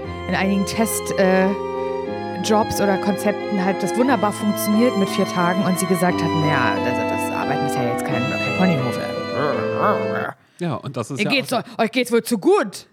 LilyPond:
<<
  \new Staff \with { instrumentName = "Violin" } { \time 3/4 \key f \dorian \tempo 4 = 89 c'''2 bes''4 | aes''2 aes''4 | \key e \minor c'''2. | b''4 a''4 g''8 r8 |
e''4 d''4 c''4 | }
  \new Staff \with { instrumentName = "Cello" } { \time 3/4 \key f \dorian f'4 aes'8 g'4. | f'8 ees'8 f'8 g'8 aes'8 f'8 | \key e \minor e'4 g'8 fis'8 e'8 fis'8 | g'8 e'8 e'4 g'8 fis'8 |
e'8 gis'8 b'8 b'8 a'4 | }
  \new Staff \with { instrumentName = "Grand piano" } { \time 3/4 \key f \dorian f,8 <c' aes' c''>8 <c' aes' c''>8 <c' aes' c''>8 <c' aes' c''>8 <c' aes' c''>8 | aes,8 <c' f' c''>8 <c' f' c''>8 <c' f' c''>8 <c' f' c''>8 <c' f' c''>8 | \key e \minor a,8 <a e' e''>8 <a e' e''>8 <a e' e''>8 <a e' e''>8 <a e' e''>8 | g,8 <b e' e''>8 <b e' e''>8 <b e' e''>8 <b e' e''>8 <b e' e''>8 |
gis,8 <b e' d''>8 <b e' d''>8 <b e' d''>8 a,8 <g e' e''>8 | }
>>